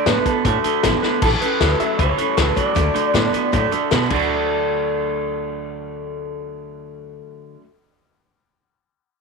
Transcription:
0.06 A2 D3 F#3 A3 B3 F#4 A4 B4, snare, closed hi-hat
0.25 D3 A3 B3 F#4 A4, muted upright bass stroke, kick, closed hi-hat
0.45 A2 D3 F#3 A3 F#4 A4, kick, closed hi-hat
0.64 D3 A3 F#4 A4, muted upright bass stroke, closed hi-hat
0.83 G#1 D3 F#3 A3 B3 F#4 A4, snare, closed hi-hat
1.02 D3 A3 B3 F#4 A4, muted upright bass stroke, snare
1.22 A1 A2 E3 G3 A3 C#4 A4, kick, crash
1.41 A2 E3 G3 A3 C#4 A4 B4, closed hi-hat
1.60 D2 A2 E3 F#3 G3 A3 C#4 A4, snare, closed hi-hat
1.80 A2 F#3 G3 A3 C#4 A4 E5, muted upright bass stroke, closed hi-hat
1.99 C#2 A2 E3 G3 A3 C#4 C#5, kick, closed hi-hat
2.03 A4
2.18 A2 E3 G3 A3 C#4 A4, closed hi-hat
2.37 C#2 A2 E3 F#3 G3 A3 C#4 A4, snare, closed hi-hat
2.45 B4
2.56 A2 F#3 G3 A3 C#4 A4 D5, kick, closed hi-hat
2.75 D2 D3 F#3 A3 F#4 A4, kick, closed hi-hat
2.94 D3 A3 F#4 A4, closed hi-hat
3.14 A2 D3 F#3 A3 B3 F#4 A4, snare, closed hi-hat
3.33 D3 A3 B3 F#4 A4, muted upright bass stroke, closed hi-hat
3.52 A2 D3 F#3 A3 F#4 A4, kick, closed hi-hat
3.71 D3 A3 F#4 A4, muted upright bass stroke, closed hi-hat
3.91 B2 D3 F#3 A3 B3 F#4 A4, snare, closed hi-hat
4.06 D3
4.10 D2 F#3 A3 D4 F#4, kick, crash
4.16 A3 F#4
4.23 A4

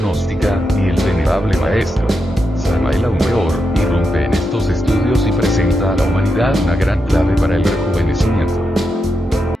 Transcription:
Already playing: E3 A3 C4
0.13 F1, closed hi-hat
0.41 E1 C3 E3 A3, kick, closed hi-hat
0.45 C4
0.70 G1, kick, closed hi-hat
0.96 A1 C3 E3 A3, snare, closed hi-hat
1.01 C4
1.25 G1, kick, closed hi-hat
1.51 F1 F2 C3 E3, kick, closed hi-hat
1.56 A3 C4
1.81 closed hi-hat
1.96 A1, kick
2.09 F1, snare, closed hi-hat
2.37 A1, kick, closed hi-hat
2.63 G1 C3 E3 A3 C4, kick, closed hi-hat
2.93 F1, kick, closed hi-hat
3.19 C3 E3 A3 C4, snare, closed hi-hat
3.48 F1, closed hi-hat
3.74 G1 G2 D3 F3, kick, closed hi-hat
3.79 C4 D4
4.04 closed hi-hat
4.33 snare, closed hi-hat
4.59 G1, closed hi-hat
4.86 F1 D3 F3 C4, kick, closed hi-hat
4.90 D4
5.15 G1, kick, closed hi-hat
5.30 snare
5.42 A1 D3 F3 C4 D4, snare, closed hi-hat
5.71 F1, kick, closed hi-hat
5.96 G1 G2 D3 F3, kick, closed hi-hat
6.01 C4 D4
6.26 closed hi-hat
6.41 A1
6.54 G1, snare, closed hi-hat
6.81 B1, kick, closed hi-hat
7.09 A1 D3 F3 C4 D4, kick, closed hi-hat
7.37 G1, kick, closed hi-hat
7.63 D3 F3 C4, snare, closed hi-hat
7.68 D4
7.93 G1, closed hi-hat
8.19 F1 F3 A3, kick, closed hi-hat
8.23 C4 E4
8.48 closed hi-hat
8.76 snare, closed hi-hat
9.04 F1, closed hi-hat
9.30 E1 F3 A3 C4, kick, closed hi-hat
9.34 E4

